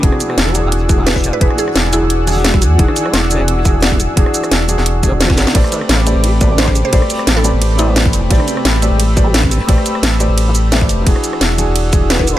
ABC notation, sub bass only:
X:1
M:4/4
L:1/16
Q:"Swing 16ths" 1/4=174
K:Em
V:1 name="Sub bass" clef=bass
E,,, z3 E,,,3 E,,,8 z | E,,, z3 E,,,3 E,,,6- E,,, E,,2 | E,,, z3 E,,,3 E,,,8 z | E,,, z3 E,,,3 E,,,3 E,,,4 ^G,,, z |
A,,, z3 A,,,3 A,,,8 z | A,,, z3 A,,,3 A,,,6- A,,, E,,,2 | A,,, z3 A,,,3 A,,,8 z | A,,, z3 A,,,3 A,,,6- A,,, E,,,2 |
E,,, z3 E,,,3 E,,,8 z |]